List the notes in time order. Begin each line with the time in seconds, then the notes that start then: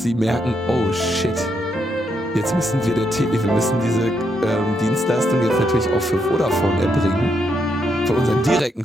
Already playing: F2 C3 F3 A3 C4 C5 F5 A5
0.27 F1 F2 A4 C5 F5
0.67 F3 A3 C4
1.00 F3 A3 C4 E5
1.37 G2 A#4 D5
1.73 E3 A#3 E4 C5
2.08 E3 A#3 E4 A#4
2.44 A1 A2 F4 A4 C5
2.80 F3 A3 C4
3.16 F3 A3 C4
3.48 F3 A3 C4 G4 A4 C5 E5
3.83 F3 A3 C4 F4
4.17 F3 A3 C4 G4
4.49 D2 F4 A4 D5
4.85 F3 A3 C4
5.18 F3 A3 C4 C5
5.50 E2 G4 B4
5.83 G3 C#4 F#4
6.16 G3 C#4 G4
6.49 F1 F2 D4 F4 A4
6.83 D3 A3 D4 E4
7.15 D3 A3 D4 F4
7.49 D3 A3 D4
7.82 D3 A3 D4 F4
8.14 D3 A3 D4 G4
8.46 F1 F2 A4 D5 F5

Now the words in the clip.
sie merken, oh shit, jetzt müssen wir der, T wir müssen diese ähm, Dienstleistung jetzt natürlich auch für Vodafone erbringen, für unseren direkten